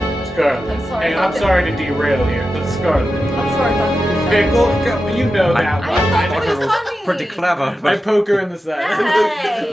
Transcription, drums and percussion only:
0.69 taiko
1.43 taiko
1.68 taiko low-mid
2.19 taiko
2.69 taiko low-mid
2.95 taiko
3.21 taiko low-mid
3.71 taiko
4.22 taiko low-mid
4.46 taiko
4.73 taiko low-mid
5.22 taiko low-mid
5.47 taiko mid
5.72 taiko low
5.98 taiko

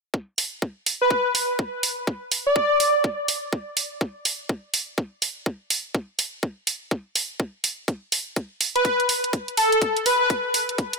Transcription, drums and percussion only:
0.14 kick
0.38 open hi-hat
0.62 kick
0.86 open hi-hat
1.11 kick
1.35 open hi-hat
1.59 kick
1.83 open hi-hat
2.07 kick
2.32 open hi-hat
2.56 kick
2.80 open hi-hat
3.04 kick
3.28 open hi-hat
3.53 kick
3.77 open hi-hat
4.01 kick
4.25 open hi-hat
4.49 kick
4.74 open hi-hat
4.98 kick
5.22 open hi-hat
5.46 kick
5.70 open hi-hat
5.95 kick
6.19 open hi-hat
6.43 kick
6.67 open hi-hat
6.91 kick
7.16 open hi-hat
7.40 kick
7.64 open hi-hat
7.88 kick, closed hi-hat
8.12 open hi-hat
8.36 kick, closed hi-hat
8.61 open hi-hat
8.76 closed hi-hat
8.85 kick, closed hi-hat
9.00 closed hi-hat
9.09 open hi-hat
9.24 closed hi-hat
9.33 kick, closed hi-hat
9.48 closed hi-hat
9.57 open hi-hat
9.72 closed hi-hat
9.82 kick, closed hi-hat
9.97 closed hi-hat
10.06 open hi-hat
10.30 kick, closed hi-hat
10.54 open hi-hat
10.69 closed hi-hat
10.78 kick, closed hi-hat
10.93 closed hi-hat

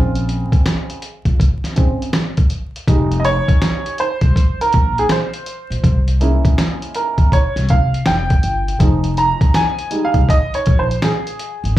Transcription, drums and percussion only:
0.15 closed hi-hat
0.29 closed hi-hat
0.52 kick, closed hi-hat
0.66 snare, closed hi-hat
0.90 closed hi-hat
1.02 closed hi-hat
1.25 kick, closed hi-hat
1.40 kick, closed hi-hat
1.64 snare, closed hi-hat
1.76 kick, closed hi-hat
2.02 closed hi-hat
2.13 snare, closed hi-hat
2.37 kick, closed hi-hat
2.50 closed hi-hat
2.76 closed hi-hat
2.88 kick, closed hi-hat
3.12 closed hi-hat
3.25 closed hi-hat
3.48 kick, closed hi-hat
3.62 snare, closed hi-hat
3.86 closed hi-hat
3.98 closed hi-hat
4.21 kick, closed hi-hat
4.36 kick, closed hi-hat
4.61 closed hi-hat
4.73 kick, closed hi-hat
4.98 closed hi-hat
5.09 snare, closed hi-hat
5.34 closed hi-hat
5.46 closed hi-hat
5.72 closed hi-hat
5.84 kick, closed hi-hat
6.08 closed hi-hat
6.21 closed hi-hat
6.45 kick, closed hi-hat
6.58 snare, closed hi-hat
6.82 closed hi-hat
6.94 closed hi-hat
7.18 kick, closed hi-hat
7.32 kick, closed hi-hat
7.56 snare, closed hi-hat
7.69 kick, closed hi-hat
7.94 closed hi-hat
8.06 snare, closed hi-hat
8.30 kick, closed hi-hat
8.43 closed hi-hat
8.68 closed hi-hat
8.80 kick, closed hi-hat
9.04 closed hi-hat
9.17 closed hi-hat
9.41 kick, closed hi-hat
9.54 snare, closed hi-hat
9.79 closed hi-hat
9.91 closed hi-hat
10.14 kick, closed hi-hat
10.29 kick, closed hi-hat
10.54 closed hi-hat
10.66 kick, closed hi-hat
10.91 closed hi-hat
11.02 snare, closed hi-hat
11.27 closed hi-hat
11.39 closed hi-hat
11.65 closed hi-hat

